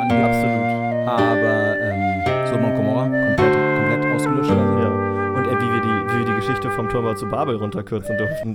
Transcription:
Already playing: G5
0.10 A#2 F5
0.91 D#5
1.17 D4 G4 D5
1.91 F5
2.26 C3 C4 G4 D#5
3.11 D5
3.38 D3 A3 F#4 C5
4.26 A4
4.48 G2 A#3 G4
4.56 G4
8.04 D5
8.31 D#5

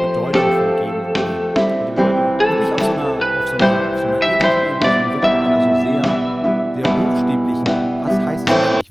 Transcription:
Already playing: F3 A3 C4 G4 C5
0.33 F3 A3 C4 G4 A4, kick
1.15 F3 A3 C4 G4, kick
1.56 G3 C4 E4, kick
1.96 C2 C3 E3 G3 C4 E4
2.40 A4
2.58 B1
2.78 C2 E3 G3 C4 E4, kick
3.21 B4
3.59 C2 C3 E3 G3 C4 E4 C5, kick
4.22 E5
4.40 A1 E3 G3 C4 E4, kick
4.44 C5
4.81 B1 G3 B3 E4 D5, kick
5.21 B1 B2 E3 G3 B3 E4 E5
6.03 E3 G3 B3 E4, kick
6.44 B1 G3 B3 E4
6.83 B1 B2 E3 G3 B3 E4, kick
7.65 E3 G3 B3 E4, kick
8.07 G3 B3 E4
8.47 A1 A2 E3 A3 C4 E4, kick, crash

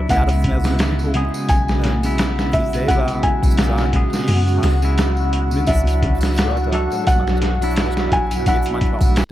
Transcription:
Already playing: E4 E5
0.09 C#2 C#3 G#3 B3 E4 F#4 F#5, kick, closed hi-hat, tambourine
0.29 closed hi-hat, tambourine
0.44 kick, closed hi-hat
0.64 snare, tambourine, triangle
0.79 snare, closed hi-hat, tambourine
0.99 tambourine
1.14 C#3 G#3 B3 G#4, closed hi-hat
1.34 tambourine
1.49 B1 G#5, kick, closed hi-hat, tambourine
1.68 snare, tambourine
1.84 snare, closed hi-hat
2.03 C#3 G#3 B3 E4, tambourine, triangle
2.18 snare, closed hi-hat, tambourine
2.39 snare, tambourine
2.53 E5, kick, closed hi-hat
2.73 closed hi-hat, tambourine
2.88 C#3 G#3 B3 E4 F#5, kick, closed hi-hat, tambourine
3.08 closed hi-hat, tambourine
3.23 G#5, kick, closed hi-hat
3.43 B1, kick, tambourine, triangle
3.58 snare, closed hi-hat, tambourine
3.78 snare, tambourine
3.93 C#3 G#3 B3 G#4, kick, closed hi-hat
4.13 snare, tambourine
4.28 F#2, open hi-hat, tambourine
4.47 tambourine
4.63 C#2, snare, closed hi-hat, triangle
4.82 C#3 G#3 B3 E4, tambourine
4.98 snare, closed hi-hat, tambourine
5.17 tambourine
5.33 closed hi-hat
5.51 tambourine
5.67 C#2 F#3 D4 E4 E5, kick, closed hi-hat, tambourine
5.87 closed hi-hat, tambourine
6.02 kick, closed hi-hat
6.21 snare, tambourine, triangle
6.36 snare, closed hi-hat, tambourine
6.57 tambourine
6.72 F#3 D4 A4, closed hi-hat
6.92 tambourine
7.07 B1 F#5, kick, closed hi-hat, tambourine
7.27 snare, tambourine
7.42 snare, closed hi-hat
7.62 F#3 D4 E4, tambourine, triangle
7.76 snare, closed hi-hat, tambourine
7.97 snare, tambourine
8.12 G#5, kick, closed hi-hat
8.31 closed hi-hat, tambourine
8.46 F#3 D4 E4 F#5, kick, closed hi-hat, tambourine
8.66 closed hi-hat, tambourine
8.81 kick, closed hi-hat
9.01 B1, kick, tambourine, triangle
9.16 snare, closed hi-hat, tambourine

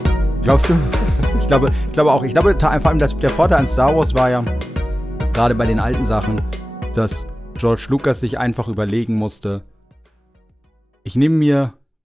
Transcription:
Already playing: F#3 D#4
0.05 F#1 C#3 F#3 A#3 D#4 F#4 A#4, kick, closed hi-hat
0.49 A#1 F#3 D#4 A#4, kick
0.64 snare, clap, closed hi-hat
0.93 F#1 F#3 D#4 A#4, snare, clap
1.08 kick
1.23 G#1 D#3 G#3 B3 F#4 B4, kick, closed hi-hat
1.52 G#3 F#4 B4
1.67 kick, cross-stick
2.41 E1 B2 E3 G#3 E4 G#4 B4, kick, closed hi-hat
2.85 G#1 G#3 E4 B4, kick
3.00 closed hi-hat
3.29 E1 G#3 E4 B4, snare, clap
3.44 kick
3.58 B1 D#3 F#3 D#4 F#4 B4, kick, closed hi-hat
3.88 F#3 D#4 B4
4.03 kick, cross-stick
4.17 snare, clap, closed hi-hat
4.46 C#2 F#3 D#4 B4
4.61 snare
4.76 F#1 C#3 F#3 A#3 D#4 A#4, kick, closed hi-hat
5.20 A#1 F#3 D#4 A#4, kick
5.35 snare, clap, closed hi-hat
5.64 F#1 F#3 D#4 A#4
5.79 kick
5.94 G#1 D#3 G#3 B3 F#4 B4, kick, closed hi-hat
6.23 G#3 F#4 B4
6.38 kick, cross-stick
6.53 snare, closed hi-hat
6.82 A#1 G#3 F#4 B4
7.11 E1 B2 E3 G#3 E4 G#4 B4, kick, closed hi-hat
7.55 G#1 G#3 E4 B4, kick
7.70 closed hi-hat
7.99 E1 G#3 E4 B4, snare, clap
8.14 kick
8.29 B1 D#3 F#3 D#4 F#4 B4, kick, closed hi-hat
8.58 F#3 D#4 B4
8.73 kick, cross-stick
8.88 snare, clap, closed hi-hat
9.17 C#2 F#3 D#4 B4
9.32 snare
9.47 F#1 C#3 F#3 A#3 D#4 A#4, kick, closed hi-hat
9.91 A#1 F#3 D#4 A#4, kick
10.05 snare, clap, closed hi-hat
10.34 F#1 F#3 D#4 A#4
10.49 kick
10.64 G#1 D#3 F#3 G#3 B3 F#4 B4, kick, closed hi-hat
10.93 G#3 F#4 B4
11.08 kick, cross-stick
11.23 snare, closed hi-hat
11.52 A#1 G#3 F#4 B4

